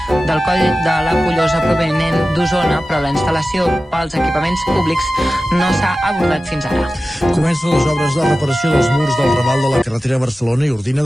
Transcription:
0.00 0.10 G#5 medium
0.00 0.11 B5 medium
0.09 0.30 D2 medium
0.09 0.18 D3 medium
0.09 0.18 A3 medium
0.09 0.19 C4 medium
0.09 0.19 F#4 medium
0.09 2.12 A5 medium
0.09 0.34 A5 medium
0.36 0.88 G5 medium
0.59 0.81 A1 medium
0.59 0.69 D3 medium
0.59 0.69 A3 medium
0.59 0.69 C4 medium
0.59 0.69 F#4 medium
0.87 1.38 F#5 medium
1.10 1.32 D2 medium
1.10 1.20 D3 medium
1.10 1.20 A3 medium
1.10 1.20 C4 medium
1.10 1.20 F#4 medium
1.38 1.84 E5 medium
1.61 1.83 A1 medium
1.61 1.70 D3 medium
1.61 1.71 A3 medium
1.61 1.71 C4 medium
1.61 1.71 F#4 medium
1.89 2.36 D5 medium
2.11 2.34 G1 medium
2.11 2.21 B2 medium
2.11 2.21 D3 medium
2.11 2.21 G3 medium
2.11 2.21 B3 medium
2.11 2.22 G4 medium
2.11 3.90 B5 medium
2.39 2.65 G5 medium
2.62 2.85 D2 medium
2.62 2.72 B2 medium
2.62 2.72 D3 medium
2.62 2.72 G3 medium
2.62 2.72 B3 medium
2.62 2.72 G4 medium
2.62 2.76 F5 medium
2.90 3.01 F5 medium
3.14 3.36 G1 medium
3.14 3.23 B2 medium
3.14 3.23 D3 medium
3.14 3.23 G3 medium
3.14 3.24 B3 medium
3.14 3.24 G4 medium
3.14 3.63 B5 medium
3.65 3.87 D2 medium
3.65 3.74 B2 medium
3.65 3.74 D3 medium
3.65 3.74 G3 medium
3.65 3.74 B3 medium
3.65 3.75 G4 medium
3.65 3.77 G5 medium
3.92 4.03 F5 medium
4.15 4.38 C2 medium
4.15 4.25 C3 medium
4.15 4.25 D#3 medium
4.15 4.25 G3 medium
4.15 4.25 C4 medium
4.15 4.25 G4 medium
4.15 4.41 G5 medium
4.15 6.20 C6 medium
4.42 4.89 B5 medium
4.66 4.89 G1 medium
4.66 4.76 C3 medium
4.66 4.76 D#3 medium
4.66 4.76 G3 medium
4.66 4.76 C4 medium
4.66 4.76 G4 medium
4.95 5.59 C6 medium
5.17 5.40 C2 medium
5.17 5.27 C3 medium
5.17 5.27 D#3 medium
5.17 5.27 G3 medium
5.17 5.27 C4 medium
5.17 5.27 G4 medium
5.59 5.97 G#5 medium
5.68 5.90 G1 medium
5.68 5.77 C3 medium
5.68 5.78 D#3 medium
5.68 5.78 G3 medium
5.68 5.78 C4 medium
5.68 5.78 G4 medium
5.97 6.19 G5 medium
6.18 6.41 F2 medium
6.18 6.28 C3 medium
6.18 6.29 D#3 medium
6.18 6.29 G#3 medium
6.18 6.29 C4 medium
6.18 6.29 F4 medium
6.18 6.33 F5 medium
6.18 7.20 G#5 medium
6.47 6.93 D#5 medium
6.70 6.91 C2 medium
6.70 6.79 C3 medium
6.70 6.79 D#3 medium
6.70 6.79 G#3 medium
6.70 6.80 C4 medium
6.70 6.80 F4 medium
7.20 7.43 F2 medium
7.20 7.30 C3 medium
7.20 7.30 D#3 medium
7.20 7.30 G#3 medium
7.20 7.31 C4 medium
7.20 7.30 F4 medium
7.20 7.47 G#5 medium
7.45 8.22 C6 medium
7.71 7.93 C2 medium
7.71 7.80 C3 medium
7.71 7.80 D#3 medium
7.71 7.81 G#3 medium
7.71 7.81 C4 medium
7.71 7.81 F4 medium
7.97 8.21 F1 soft
7.97 8.08 G#5 medium
8.21 8.43 G1 medium
8.21 8.31 G3 medium
8.21 8.31 B3 medium
8.21 8.31 F4 medium
8.21 8.34 G5 medium
8.21 9.82 B5 medium
8.49 8.96 F5 medium
8.72 8.94 D2 medium
8.72 8.82 G3 medium
8.72 8.82 B3 medium
8.72 8.82 F4 medium
8.99 9.51 D#5 medium
9.23 9.45 G1 medium
9.23 9.32 G3 medium
9.23 9.33 B3 medium
9.23 9.33 F4 medium
9.49 9.61 D5 medium
9.73 9.82 D2 medium
9.73 9.82 G3 medium
9.73 9.82 B3 medium
9.73 9.82 F4 medium
9.73 9.82 D5 medium

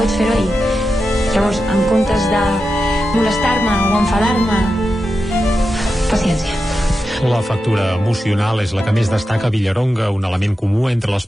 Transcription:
0.00 0.47 G#2 medium
0.00 0.47 D4 medium
0.00 0.47 B4 medium
0.20 0.47 D5 medium
0.47 2.03 A2 medium
0.47 0.99 C4 medium
0.47 0.99 C5 medium
0.47 0.62 E5 medium
0.61 0.75 D5 medium
0.74 0.87 C5 medium
0.87 1.02 D5 medium
1.00 1.52 C4 medium
1.00 1.52 A4 medium
1.00 1.28 E5 medium
1.27 1.40 D5 medium
1.40 1.46 F5 medium
1.53 2.08 C4 medium
1.53 2.05 C5 medium
1.53 1.92 A5 medium
1.94 2.08 G5 medium
2.06 3.64 E2 medium
2.06 2.59 D4 medium
2.06 2.61 B4 medium
2.06 2.49 G#5 loud
2.47 2.61 A5 medium
2.60 3.13 D4 medium
2.60 3.16 G#4 medium
2.60 3.02 B5 loud
3.01 3.15 C6 medium
3.14 3.68 D4 medium
3.14 3.42 A4 medium
3.14 3.69 B5 loud
3.41 3.67 G#4 medium
3.67 5.28 F2 medium
3.67 5.31 A3 medium
3.67 4.23 F4 medium
3.67 3.96 D6 loud
3.94 4.09 C6 medium
4.08 4.20 A5 medium
4.21 4.75 A4 medium
4.21 4.34 B5 loud
4.35 4.48 C6 medium
4.48 4.62 B5 medium
4.63 4.68 A5 medium
4.76 5.05 A4 medium
5.03 5.32 G4 medium
5.30 5.82 D2 medium
5.30 5.88 A3 medium
5.30 5.85 F4 medium
5.30 5.43 F5 medium
5.45 5.57 D5 medium
5.58 5.66 C5 medium
5.85 6.42 E2 medium
5.85 6.44 C4 medium
5.85 6.41 A4 medium
5.85 5.93 E5 medium
6.13 6.19 G5 medium
6.28 6.34 F5 medium
6.42 7.01 E2 medium
6.42 7.03 D4 soft
6.42 7.04 G#4 medium
6.42 6.73 E5 medium
6.72 7.01 B4 medium
7.02 8.55 A2 soft
7.02 7.62 C4 soft
7.02 8.51 A4 medium
7.02 7.64 B4 medium
7.62 8.57 C4 soft
7.62 8.21 A4 medium
8.79 9.28 A2 medium
8.79 8.87 C4 soft
8.79 8.87 E4 soft
8.79 8.85 E5 medium
8.93 9.06 D5 medium
9.07 9.15 C4 soft
9.07 9.16 E4 soft
9.07 9.36 C5 medium
9.34 9.49 A2 medium
9.34 9.43 C4 soft
9.34 9.43 E4 soft
9.34 9.47 E5 medium

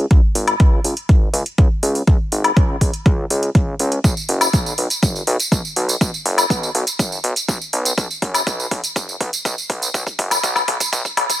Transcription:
0.11 0.21 C#2 loud
0.11 kick loud
0.11 closed hi-hat soft
0.35 0.55 G#1 loud
0.35 open hi-hat loud
0.48 closed hi-hat medium
0.48 high woodblock medium
0.60 0.80 C#2 medium
0.60 kick loud
0.60 closed hi-hat soft
0.84 0.94 C#2 medium
0.84 open hi-hat loud
0.97 closed hi-hat medium
1.09 1.29 G#1 medium
1.09 kick loud
1.09 closed hi-hat soft
1.33 1.43 C#2 loud
1.33 open hi-hat loud
1.46 closed hi-hat medium
1.58 1.68 C#2 medium
1.58 kick loud
1.58 closed hi-hat medium
1.83 2.02 C#2 medium
1.83 open hi-hat loud
1.95 open hi-hat medium
2.07 2.17 C#2 loud
2.07 kick loud
2.07 closed hi-hat soft
2.32 2.52 G#1 loud
2.32 open hi-hat loud
2.44 closed hi-hat medium
2.44 high woodblock medium
2.57 2.76 C#2 loud
2.57 kick loud
2.57 closed hi-hat medium
2.81 2.91 C#2 medium
2.81 kick medium
2.81 open hi-hat loud
2.94 closed hi-hat medium
3.06 3.25 C#2 loud
3.06 kick loud
3.06 closed hi-hat soft
3.30 3.50 C#2 medium
3.30 open hi-hat loud
3.43 closed hi-hat medium
3.55 3.75 C#2 medium
3.55 kick loud
3.55 closed hi-hat soft
3.79 3.99 C#2 medium
3.79 open hi-hat loud
3.92 closed hi-hat medium
4.04 4.14 B1 loud
4.04 kick loud
4.04 closed hi-hat soft
4.04 tambourine medium
4.17 tambourine soft
4.29 4.48 F#1 loud
4.29 open hi-hat loud
4.41 closed hi-hat medium
4.41 tambourine medium
4.41 high woodblock medium
4.53 4.73 B1 medium
4.53 kick loud
4.53 closed hi-hat medium
4.53 tambourine medium
4.66 tambourine soft
4.78 4.88 B1 medium
4.78 open hi-hat loud
4.90 closed hi-hat medium
4.90 tambourine medium
5.03 5.22 F#1 medium
5.03 kick loud
5.03 closed hi-hat soft
5.03 tambourine medium
5.16 tambourine soft
5.27 5.37 B1 loud
5.27 open hi-hat loud
5.40 closed hi-hat medium
5.40 tambourine medium
5.52 5.62 B1 loud
5.52 kick loud
5.52 closed hi-hat soft
5.52 tambourine medium
5.65 tambourine soft
5.76 5.96 B1 medium
5.76 open hi-hat loud
5.89 open hi-hat medium
5.89 tambourine medium
6.01 6.11 B1 loud
6.01 kick loud
6.01 closed hi-hat medium
6.01 tambourine medium
6.14 tambourine soft
6.26 6.45 F#1 loud
6.26 open hi-hat loud
6.38 closed hi-hat medium
6.38 tambourine medium
6.38 high woodblock medium
6.50 6.70 B1 medium
6.50 kick loud
6.50 closed hi-hat medium
6.50 tambourine medium
6.63 tambourine soft
6.75 6.85 B1 medium
6.75 open hi-hat loud
6.87 closed hi-hat medium
6.87 tambourine medium
6.99 7.19 F#1 medium
6.99 kick loud
6.99 closed hi-hat medium
6.99 tambourine medium
7.12 tambourine soft
7.24 7.34 B1 loud
7.24 open hi-hat loud
7.36 closed hi-hat medium
7.36 tambourine medium
7.48 7.58 B1 loud
7.48 kick loud
7.48 closed hi-hat medium
7.48 tambourine medium
7.61 tambourine soft
7.73 7.93 B1 medium
7.73 open hi-hat loud
7.85 closed hi-hat medium
7.85 tambourine medium
7.98 8.07 B1 loud
7.98 kick loud
7.98 closed hi-hat medium
7.98 tambourine medium
8.11 tambourine soft
8.22 8.42 F#1 loud
8.22 kick loud
8.22 open hi-hat loud
8.34 closed hi-hat medium
8.34 tambourine medium
8.34 high woodblock medium
8.47 8.66 B1 medium
8.47 kick loud
8.47 closed hi-hat medium
8.47 tambourine medium
8.60 tambourine soft
8.71 8.81 B1 medium
8.71 kick loud
8.71 open hi-hat loud
8.84 closed hi-hat medium
8.84 tambourine medium
8.96 9.16 F#1 medium
8.96 kick loud
8.96 closed hi-hat medium
8.96 tambourine medium
9.09 tambourine soft
9.21 9.30 B1 loud
9.21 kick loud
9.21 open hi-hat loud
9.33 closed hi-hat medium
9.33 tambourine medium
9.45 9.55 B1 loud
9.45 kick loud
9.45 closed hi-hat medium
9.45 tambourine medium
9.58 tambourine soft
9.70 9.89 B1 medium
9.70 kick loud
9.70 open hi-hat loud
9.82 open hi-hat medium
9.82 tambourine medium
9.94 10.04 B1 loud
9.94 kick loud
9.94 closed hi-hat medium
9.94 tambourine medium
10.07 kick medium
10.07 tambourine soft
10.19 10.39 F#1 loud
10.19 kick loud
10.19 open hi-hat loud
10.31 kick medium
10.31 closed hi-hat medium
10.31 tambourine medium
10.31 high woodblock medium
10.43 10.63 B1 medium
10.43 kick loud
10.43 closed hi-hat medium
10.43 tambourine medium
10.56 kick medium
10.56 tambourine soft
10.56 high woodblock medium
10.68 10.78 B1 medium
10.68 kick loud
10.68 open hi-hat loud
10.80 kick loud
10.80 closed hi-hat medium
10.80 tambourine medium
10.93 11.03 B1 medium
10.93 kick loud
10.93 closed hi-hat medium
10.93 tambourine medium
11.05 kick medium
11.05 tambourine soft
11.17 11.27 B1 medium
11.17 kick loud
11.17 open hi-hat loud
11.17 high woodblock medium
11.30 kick medium
11.30 closed hi-hat medium
11.30 tambourine medium

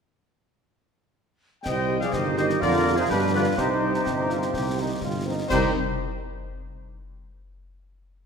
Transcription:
1.63 2.06 C2 medium
1.63 2.00 G3 medium
1.63 2.00 C5 medium
1.63 1.99 D#5 medium
1.63 1.98 G5 medium
1.63 concert bass drum medium
1.63 snare medium
1.63 crash soft
1.89 1.98 D#3 soft
1.89 1.98 G3 soft
1.89 1.98 G4 soft
2.00 2.07 F3 medium
2.00 2.13 G#4 medium
2.00 2.15 D5 medium
2.00 2.12 F5 medium
2.00 snare soft
2.13 2.54 G1 medium
2.13 2.36 D#3 medium
2.13 2.58 D#4 medium
2.13 2.38 G4 medium
2.13 2.36 C5 medium
2.13 2.36 D#5 medium
2.13 concert bass drum medium
2.13 snare medium
2.37 2.46 D#3 medium
2.37 2.60 D#3 medium
2.37 2.46 G3 medium
2.37 2.46 G4 medium
2.37 2.61 G4 medium
2.37 2.48 C5 medium
2.37 2.60 D#5 medium
2.37 snare medium
2.50 snare soft
2.60 3.02 F2 medium
2.60 2.99 D3 medium
2.60 3.09 F4 medium
2.60 2.98 F4 medium
2.60 2.95 A#4 medium
2.60 2.95 D5 medium
2.60 concert bass drum medium
2.60 snare medium
2.85 2.94 F3 medium
2.85 2.94 G#3 medium
2.85 2.94 F4 medium
2.97 3.11 C3 medium
2.97 3.04 D#4 medium
2.97 3.09 G#4 medium
2.97 3.03 C5 medium
3.09 3.50 G2 medium
3.09 3.33 B2 medium
3.09 3.54 D4 medium
3.09 3.17 D4 medium
3.09 3.20 G4 medium
3.09 3.33 B4 medium
3.09 concert bass drum medium
3.09 snare soft
3.34 3.45 D3 medium
3.34 3.43 F3 medium
3.34 3.43 G3 medium
3.34 3.43 D4 medium
3.34 3.56 F4 medium
3.34 3.57 B4 medium
3.34 3.46 D5 medium
3.57 3.98 C2 medium
3.57 4.99 C3 medium
3.57 4.98 D#4 medium
3.57 4.01 D#4 medium
3.57 4.99 G4 medium
3.57 4.98 C5 medium
3.57 concert bass drum medium
3.57 snare medium
3.81 3.90 D#3 soft
3.81 3.90 G3 soft
3.81 3.90 C4 soft
3.94 snare soft
4.06 4.47 G1 medium
4.06 4.29 D#4 soft
4.06 concert bass drum medium
4.06 snare medium
4.29 4.39 D#3 soft
4.29 4.39 G3 soft
4.29 4.39 C4 soft
4.29 4.52 F4 soft
4.29 snare soft
4.42 snare soft
4.54 4.95 C2 medium
4.54 4.77 G4 medium
4.54 concert bass drum medium
4.54 snare medium
4.78 4.86 D#3 soft
4.78 4.87 G3 soft
4.78 4.87 C4 soft
4.78 5.03 D#4 soft
5.01 5.43 G1 medium
5.01 5.26 F4 soft
5.01 concert bass drum medium
5.01 snare soft
5.26 5.35 D#3 soft
5.26 5.35 G3 soft
5.26 5.34 C4 soft
5.26 5.50 D#4 soft
5.49 5.71 C2 medium
5.49 5.70 D#3 medium
5.49 5.71 D#3 medium
5.49 5.70 G3 medium
5.49 5.71 G3 medium
5.49 5.70 C4 medium
5.49 5.71 C4 medium
5.49 5.78 D#4 medium
5.49 5.71 G4 medium
5.49 5.70 C5 medium
5.49 concert bass drum medium
5.49 snare medium
5.49 crash medium

